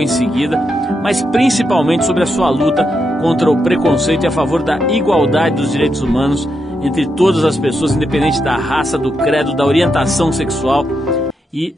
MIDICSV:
0, 0, Header, 1, 2, 480
1, 0, Start_track
1, 0, Tempo, 636943
1, 78, Time_signature, 3, 2, 24, 8
1, 1518, Tempo, 622407
1, 3918, Tempo, 690449
1, 5838, Tempo, 637620
1, 8409, End_track
2, 0, Start_track
2, 0, Title_t, "Felt piano"
2, 0, Program_c, 0, 0
2, 0, Control_c, 0, 64, 127
2, 0, Note_on_c, 0, 40, 50
2, 0, Note_on_c, 0, 47, 37
2, 0, Note_on_c, 0, 55, 36
2, 0, Note_on_c, 0, 59, 35
2, 0, Note_on_c, 0, 64, 37
2, 0, Note_on_c, 0, 67, 52
2, 0, Note_on_c, 0, 69, 55
2, 0, Note_on_c, 0, 71, 65
2, 0, Note_on_c, 0, 72, 57
2, 0, Note_on_c, 0, 74, 59
2, 67, Note_on_c, 0, 76, 59
2, 78, Note_off_c, 0, 40, 0
2, 78, Note_on_c, 0, 40, 52
2, 92, Control_c, 0, 64, 0
2, 93, Note_off_c, 0, 74, 0
2, 94, Note_off_c, 0, 59, 0
2, 94, Note_off_c, 0, 64, 0
2, 96, Note_off_c, 0, 55, 0
2, 96, Note_off_c, 0, 69, 0
2, 96, Note_off_c, 0, 71, 0
2, 97, Note_off_c, 0, 67, 0
2, 97, Note_off_c, 0, 72, 0
2, 99, Note_off_c, 0, 47, 0
2, 187, Note_on_c, 0, 55, 37
2, 239, Control_c, 0, 64, 127
2, 302, Note_on_c, 0, 59, 38
2, 382, Note_off_c, 0, 55, 0
2, 400, Note_on_c, 0, 78, 68
2, 413, Note_on_c, 0, 62, 42
2, 429, Note_off_c, 0, 76, 0
2, 499, Note_off_c, 0, 59, 0
2, 518, Note_on_c, 0, 79, 80
2, 537, Note_off_c, 0, 78, 0
2, 673, Note_on_c, 0, 55, 40
2, 799, Note_on_c, 0, 59, 38
2, 810, Note_off_c, 0, 62, 0
2, 868, Note_off_c, 0, 55, 0
2, 913, Note_on_c, 0, 62, 37
2, 993, Note_off_c, 0, 59, 0
2, 1014, Note_on_c, 0, 78, 76
2, 1021, Note_off_c, 0, 79, 0
2, 1024, Note_on_c, 0, 47, 41
2, 1110, Note_off_c, 0, 62, 0
2, 1146, Note_on_c, 0, 55, 38
2, 1225, Note_off_c, 0, 47, 0
2, 1268, Note_on_c, 0, 59, 41
2, 1345, Note_off_c, 0, 55, 0
2, 1380, Note_on_c, 0, 62, 46
2, 1465, Note_off_c, 0, 59, 0
2, 1489, Note_off_c, 0, 40, 0
2, 1497, Note_on_c, 0, 76, 76
2, 1506, Note_off_c, 0, 78, 0
2, 1509, Note_on_c, 0, 40, 52
2, 1531, Control_c, 0, 64, 0
2, 1582, Note_off_c, 0, 62, 0
2, 1633, Note_on_c, 0, 55, 42
2, 1661, Control_c, 0, 64, 127
2, 1758, Note_on_c, 0, 59, 44
2, 1830, Note_off_c, 0, 55, 0
2, 1864, Note_on_c, 0, 62, 45
2, 1952, Note_off_c, 0, 59, 0
2, 1971, Note_on_c, 0, 74, 81
2, 1990, Note_off_c, 0, 76, 0
2, 2102, Note_on_c, 0, 78, 81
2, 2106, Note_off_c, 0, 74, 0
2, 2112, Note_on_c, 0, 55, 43
2, 2216, Note_on_c, 0, 76, 70
2, 2230, Note_off_c, 0, 78, 0
2, 2232, Note_on_c, 0, 59, 47
2, 2255, Note_off_c, 0, 62, 0
2, 2307, Note_off_c, 0, 55, 0
2, 2355, Note_on_c, 0, 62, 44
2, 2426, Note_off_c, 0, 59, 0
2, 2483, Note_on_c, 0, 47, 45
2, 2546, Note_off_c, 0, 62, 0
2, 2603, Note_on_c, 0, 55, 47
2, 2670, Note_off_c, 0, 47, 0
2, 2702, Note_off_c, 0, 76, 0
2, 2719, Note_on_c, 0, 59, 43
2, 2789, Note_off_c, 0, 55, 0
2, 2836, Note_on_c, 0, 62, 53
2, 2906, Note_off_c, 0, 59, 0
2, 2914, Note_off_c, 0, 40, 0
2, 2936, Note_on_c, 0, 74, 91
2, 2951, Note_on_c, 0, 38, 61
2, 2952, Note_off_c, 0, 62, 0
2, 2961, Control_c, 0, 64, 0
2, 3078, Note_on_c, 0, 54, 47
2, 3080, Control_c, 0, 64, 127
2, 3190, Note_on_c, 0, 60, 43
2, 3261, Note_off_c, 0, 54, 0
2, 3326, Note_on_c, 0, 62, 45
2, 3377, Note_off_c, 0, 60, 0
2, 3553, Note_on_c, 0, 54, 43
2, 3660, Note_off_c, 0, 74, 0
2, 3670, Note_on_c, 0, 72, 76
2, 3680, Note_on_c, 0, 60, 46
2, 3704, Note_off_c, 0, 62, 0
2, 3746, Note_off_c, 0, 54, 0
2, 3803, Note_on_c, 0, 62, 36
2, 3874, Note_off_c, 0, 60, 0
2, 3916, Note_on_c, 0, 71, 78
2, 3919, Note_off_c, 0, 72, 0
2, 3925, Note_on_c, 0, 45, 42
2, 3991, Note_off_c, 0, 62, 0
2, 4030, Note_on_c, 0, 54, 41
2, 4105, Note_off_c, 0, 45, 0
2, 4141, Note_on_c, 0, 60, 38
2, 4218, Note_off_c, 0, 54, 0
2, 4271, Note_on_c, 0, 62, 41
2, 4336, Note_off_c, 0, 60, 0
2, 4361, Note_off_c, 0, 38, 0
2, 4387, Note_off_c, 0, 71, 0
2, 4388, Note_on_c, 0, 69, 57
2, 4393, Note_on_c, 0, 38, 49
2, 4402, Control_c, 0, 64, 0
2, 4464, Note_off_c, 0, 62, 0
2, 4527, Note_on_c, 0, 54, 36
2, 4544, Control_c, 0, 64, 127
2, 4638, Note_on_c, 0, 60, 35
2, 4713, Note_off_c, 0, 54, 0
2, 4754, Note_on_c, 0, 62, 38
2, 4829, Note_off_c, 0, 60, 0
2, 5003, Note_on_c, 0, 54, 34
2, 5112, Note_on_c, 0, 60, 38
2, 5140, Note_off_c, 0, 62, 0
2, 5192, Note_off_c, 0, 54, 0
2, 5242, Note_on_c, 0, 62, 35
2, 5306, Note_off_c, 0, 60, 0
2, 5364, Note_on_c, 0, 45, 35
2, 5432, Note_off_c, 0, 62, 0
2, 5489, Note_on_c, 0, 54, 38
2, 5555, Note_off_c, 0, 45, 0
2, 5600, Note_off_c, 0, 69, 0
2, 5620, Note_on_c, 0, 60, 34
2, 5678, Note_off_c, 0, 54, 0
2, 5730, Note_on_c, 0, 62, 39
2, 5801, Note_off_c, 0, 60, 0
2, 5812, Note_off_c, 0, 38, 0
2, 5842, Note_off_c, 0, 62, 0
2, 5842, Note_on_c, 0, 36, 52
2, 5852, Control_c, 0, 64, 0
2, 5981, Control_c, 0, 64, 127
2, 6009, Note_on_c, 0, 55, 46
2, 6085, Note_on_c, 0, 79, 77
2, 6187, Note_on_c, 0, 64, 43
2, 6269, Note_off_c, 0, 55, 0
2, 6349, Note_on_c, 0, 67, 50
2, 6439, Note_off_c, 0, 64, 0
2, 6500, Note_on_c, 0, 64, 42
2, 6599, Note_off_c, 0, 67, 0
2, 6675, Note_on_c, 0, 67, 46
2, 6754, Note_off_c, 0, 64, 0
2, 6814, Note_off_c, 0, 79, 0
2, 6818, Note_on_c, 0, 76, 79
2, 6829, Note_on_c, 0, 64, 48
2, 6920, Note_off_c, 0, 67, 0
2, 6985, Note_on_c, 0, 60, 46
2, 7077, Note_off_c, 0, 64, 0
2, 7159, Note_on_c, 0, 43, 41
2, 7233, Note_off_c, 0, 60, 0
2, 7263, Note_off_c, 0, 36, 0
2, 7292, Note_off_c, 0, 76, 0
2, 7303, Note_on_c, 0, 74, 75
2, 7304, Control_c, 0, 64, 0
2, 7321, Note_on_c, 0, 36, 54
2, 7398, Note_off_c, 0, 43, 0
2, 7445, Control_c, 0, 64, 127
2, 7469, Note_on_c, 0, 55, 46
2, 7636, Note_on_c, 0, 64, 48
2, 7712, Note_off_c, 0, 55, 0
2, 7778, Note_on_c, 0, 67, 50
2, 7875, Note_off_c, 0, 64, 0
2, 7953, Note_on_c, 0, 64, 46
2, 8025, Note_off_c, 0, 67, 0
2, 8099, Note_on_c, 0, 67, 51
2, 8191, Note_off_c, 0, 64, 0
2, 8234, Note_on_c, 0, 72, 70
2, 8241, Note_on_c, 0, 64, 54
2, 8246, Note_off_c, 0, 74, 0
2, 8344, Note_off_c, 0, 67, 0
2, 8409, Note_off_c, 0, 36, 0
2, 8409, Note_off_c, 0, 64, 0
2, 8409, Note_off_c, 0, 72, 0
2, 8409, End_track
0, 0, End_of_file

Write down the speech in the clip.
em seguida, mas principalmente sobre a sua luta contra o preconceito e a favor da igualdade dos direitos humanos entre todas as pessoas, independente da raça, do credo, da orientação sexual e